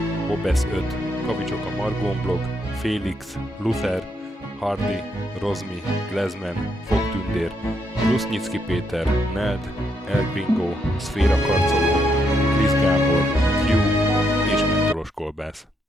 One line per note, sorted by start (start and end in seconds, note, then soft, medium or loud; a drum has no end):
0.00 0.47 A1 medium
0.00 0.50 E3 medium
0.00 0.50 C#4 medium
0.00 0.12 E4 soft
0.00 0.48 E4 medium
0.00 0.50 E4 medium
0.00 0.50 A4 medium
0.00 0.12 C#5 soft
0.00 0.50 C#5 medium
0.00 0.13 A5 soft
0.14 0.28 E3 soft
0.14 0.50 C#4 soft
0.14 0.28 C#4 medium
0.14 0.50 A4 soft
0.14 0.50 E5 soft
0.50 2.41 B1 soft
0.50 2.25 D#3 soft
0.50 2.65 B3 medium
0.50 2.28 D#4 medium
0.50 2.64 F#4 medium
0.50 0.84 F#4 soft
0.50 0.83 B4 soft
0.50 2.65 B4 medium
0.50 2.64 D#5 medium
0.50 0.84 F#5 soft
0.50 taiko medium
0.85 1.22 D#4 soft
0.85 1.22 F#4 soft
0.85 1.21 D#5 soft
1.22 1.34 F#3 soft
1.22 1.34 B3 medium
1.22 1.58 F#4 soft
1.22 1.57 B4 soft
1.22 1.58 F#5 soft
1.57 1.93 D#4 soft
1.57 1.93 F#4 soft
1.57 1.93 D#5 soft
1.92 2.27 F#4 soft
1.92 2.27 B4 soft
1.92 2.25 F#5 soft
2.28 2.41 F#3 soft
2.28 2.41 B3 soft
2.28 2.65 D#4 soft
2.28 2.64 F#4 soft
2.28 2.64 D#5 soft
2.63 2.72 C#2 soft
2.63 4.75 E3 soft
2.63 4.74 C#4 soft
2.63 2.98 C#4 soft
2.63 4.74 E4 soft
2.63 2.97 G#4 soft
2.63 6.89 G#4 soft
2.63 4.74 C#5 soft
2.63 2.98 E5 soft
2.63 taiko soft
2.99 3.07 C#2 soft
2.99 3.08 C#2 soft
2.99 3.08 C#4 soft
2.99 3.09 E4 soft
2.99 3.08 C#5 soft
3.34 3.43 C#2 soft
3.34 3.44 C#2 soft
3.34 3.43 C#4 soft
3.34 3.44 C#4 soft
3.34 3.42 G#4 soft
3.70 3.79 C#2 soft
3.70 3.80 C#2 soft
3.70 4.04 C#4 soft
3.70 4.04 G#4 soft
3.70 4.05 E5 soft
4.41 4.49 C#2 soft
4.41 4.51 C#2 soft
4.41 4.50 C#4 soft
4.41 4.51 C#4 soft
4.41 4.50 G#4 soft
4.77 4.86 G#1 soft
4.77 4.85 G#2 soft
4.77 6.88 D#3 soft
4.77 6.88 B3 soft
4.77 5.11 B3 soft
4.77 6.93 B3 soft
4.77 6.93 D#4 soft
4.77 5.12 G#4 soft
4.77 6.92 D#5 soft
4.77 5.12 D#5 soft
5.13 5.22 G#1 soft
5.13 5.21 G#2 soft
5.13 5.22 B3 soft
5.13 5.22 D#4 soft
5.13 5.23 B4 soft
5.48 5.58 G#1 soft
5.48 5.56 G#2 soft
5.48 5.57 B3 soft
5.48 5.59 B3 soft
5.48 5.57 G#4 soft
5.84 5.94 G#1 soft
5.84 5.92 G#2 medium
5.84 6.19 B3 soft
5.84 6.19 G#4 soft
5.84 6.18 D#5 medium
6.55 6.65 G#1 soft
6.55 6.64 G#2 soft
6.55 6.64 B3 soft
6.55 6.65 B3 medium
6.55 6.63 G#4 soft
6.90 7.00 A1 medium
6.90 6.98 A2 medium
6.90 9.03 E3 medium
6.90 9.06 A3 medium
6.90 7.25 A3 medium
6.90 9.03 C#4 medium
6.90 9.06 E4 medium
6.90 7.25 E4 medium
6.90 9.06 A4 medium
6.90 7.24 C#5 medium
6.90 9.06 C#5 medium
6.90 taiko medium
7.27 7.36 A1 soft
7.27 7.35 A2 soft
7.27 7.36 A3 soft
7.27 7.36 C#4 soft
7.27 7.35 A4 soft
7.63 7.72 A1 soft
7.63 7.71 A2 medium
7.63 7.71 A3 soft
7.63 7.72 E4 soft
7.98 8.07 A1 medium
7.98 8.06 A2 medium
7.98 8.32 A3 medium
7.98 8.32 E4 medium
7.98 8.33 C#5 medium
8.69 8.79 A1 soft
8.69 8.78 A2 soft
8.69 8.77 A3 soft
8.69 8.79 A3 soft
8.69 8.78 E4 soft
9.05 9.14 B1 soft
9.05 9.14 B2 soft
9.05 9.40 F#3 medium
9.05 10.85 F#3 medium
9.05 11.21 B3 medium
9.05 9.39 D#4 soft
9.05 11.21 D#4 medium
9.05 10.85 D#4 medium
9.05 11.21 F#4 soft
9.05 9.39 B4 soft
9.05 11.21 B4 medium
9.05 taiko medium
9.41 9.50 B1 soft
9.41 9.50 B2 soft
9.41 9.50 F#3 soft
9.41 9.50 B3 soft
9.41 9.49 F#4 soft
9.77 9.86 B1 soft
9.77 9.86 B2 soft
9.77 9.86 F#3 soft
9.77 9.85 B3 soft
9.77 9.85 D#4 soft
10.13 10.22 B1 soft
10.13 10.21 B2 soft
10.13 10.47 F#3 soft
10.13 10.47 D#4 soft
10.13 10.47 B4 soft
10.13 taiko mid medium
10.49 taiko high medium
10.84 10.94 B1 soft
10.84 10.93 B2 soft
10.84 10.93 F#3 soft
10.84 10.93 B3 soft
10.84 10.93 D#4 soft
10.84 taiko low medium
11.20 13.31 C#2 medium
11.20 13.31 C#3 medium
11.20 13.31 G#3 medium
11.20 11.54 C#4 medium
11.20 13.31 E4 medium
11.20 14.93 G#4 medium
11.20 12.24 G#4 loud
11.20 11.54 G#4 medium
11.20 13.31 C#5 medium
11.20 12.23 G#5 medium
11.20 12.24 G#5 medium
11.20 12.24 G#5 loud
11.20 taiko loud
11.20 tam-tam medium
11.56 11.92 E4 medium
11.56 11.92 C#5 medium
11.56 taiko low medium
11.92 12.04 E3 medium
11.92 12.04 C#4 medium
11.92 12.28 C#4 medium
11.92 12.28 G#4 medium
12.27 13.35 C#4 loud
12.27 12.63 E4 medium
12.27 13.35 C#5 loud
12.27 12.64 C#5 medium
12.27 13.33 C#5 medium
12.27 13.35 C#5 medium
12.63 12.97 C#4 medium
12.63 12.96 G#4 medium
12.99 13.12 E3 medium
12.99 13.12 C#4 medium
12.99 13.35 E4 medium
12.99 13.35 C#5 medium
13.34 14.93 G#1 medium
13.34 14.93 G#2 medium
13.34 14.93 B3 medium
13.34 13.68 B3 medium
13.34 14.93 D#4 loud
13.34 14.93 D#4 medium
13.34 13.68 B4 medium
13.34 14.93 D#5 medium
13.34 14.93 D#5 loud
13.34 14.93 D#5 medium
13.34 taiko loud
13.71 14.07 D#4 medium
13.71 14.07 G#4 medium
13.71 taiko low medium
14.06 14.20 D#3 medium
14.06 14.42 B3 medium
14.06 14.20 B3 medium
14.06 14.42 B4 medium
14.42 14.78 D#4 medium
14.42 14.78 G#4 medium
14.77 14.93 B3 medium
14.77 14.93 B4 medium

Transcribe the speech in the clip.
Bobes 5, Kavicsok a Margón blog, Félix, Luther, Hardy, Rozmi, Glezman, Fogtündér, Brusznyicki Péter, Neld, Elgringo, Szféra Karcoló, Klisz Gábor, Q és Mentolos Kolbász.